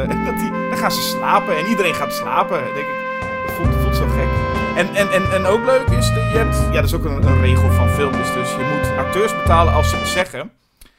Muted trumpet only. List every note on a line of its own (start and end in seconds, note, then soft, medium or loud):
0.07 0.48 A4 medium
0.52 0.93 C5 medium
0.96 1.86 C5 medium
1.85 2.24 D5 medium
2.24 2.32 B4 medium
2.31 3.67 C5 medium
3.66 4.05 D5 medium
4.04 4.12 B4 medium
4.11 4.54 C5 medium
4.55 4.71 C5 medium
5.00 5.46 D5 medium
5.45 5.89 A#4 medium
5.90 6.95 D#5 medium
7.24 7.71 C5 medium
7.69 8.13 D5 loud
8.14 8.54 D5 loud
8.59 9.05 C5 medium
9.04 9.47 D5 loud
9.49 10.22 D5 loud